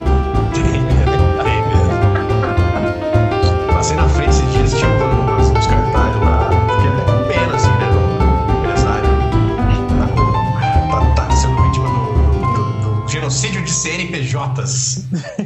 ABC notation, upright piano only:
X:1
M:4/4
L:1/8
Q:"Swing" 1/4=213
K:F
V:1 name="Upright piano"
G2 G E3 z G- | G2 A2 G F G2 | G F F _E F E F G- | G2 A2 G F G2 |
G B c A G A G A- | A2 =B2 A G A B- | =B2 d2 B A B G- | G2 A2 G F G2 |
G G E E =B,3 z | c' a2 g2 c' a2 | b2 c'2 =b3 z | c'8- |
c'8 |]